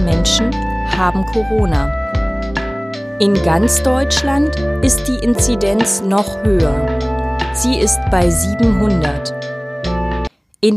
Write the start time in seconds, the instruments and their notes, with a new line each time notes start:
Already playing: synth keys A2 G3 C4 D4 B4 D5 E5 G5 A5, flute D5
0.09 sub bass A1, synth keys A2 G3 C4 D4 B4, flute E5, kick, closed hi-hat
0.39 cross-stick
0.52 flute A5, closed hi-hat
0.91 cross-stick, closed hi-hat
1.33 flute G5, closed hi-hat
1.58 sub bass C2, kick
1.73 flute E5, kick, closed hi-hat
2.12 sub bass A1, synth keys A2 G3 C4 D4 G4, kick, closed hi-hat
2.42 closed hi-hat
2.54 flute E5, cross-stick, closed hi-hat
2.94 flute D5, closed hi-hat
3.33 sub bass D2, synth keys D3 A3 E4 C5, closed hi-hat
3.41 synth keys F4
3.63 cross-stick
3.77 closed hi-hat
4.15 cross-stick, closed hi-hat
4.56 synth keys D3 A3 F4 D5, closed hi-hat
4.83 sub bass D2, kick
4.98 sub bass G1, closed hi-hat
5.34 synth keys G3 F4 A4 B4 E5
5.39 sub bass G1, kick, closed hi-hat
5.66 closed hi-hat
5.79 cross-stick, closed hi-hat
6.18 flute D5, closed hi-hat
6.45 sub bass G1, kick
6.59 sub bass C2, synth keys C3 B3 A4 D5 E5, flute E5, kick, closed hi-hat
6.88 cross-stick
7.01 flute A5, closed hi-hat
7.39 cross-stick, closed hi-hat
7.81 flute G5, closed hi-hat
8.07 sub bass E2, kick
8.22 flute E5, kick, closed hi-hat
8.62 sub bass C2, synth keys C3 B3 A4 D5 E5, kick, closed hi-hat
8.90 closed hi-hat
9.04 flute D5, cross-stick, closed hi-hat
9.42 closed hi-hat
9.83 sub bass B1, synth keys B2 F3 A4 D5, flute A5, closed hi-hat
10.12 cross-stick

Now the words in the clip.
Menschen haben Corona. In ganz Deutschland ist die Inzidenz noch höher. Sie ist bei 700. In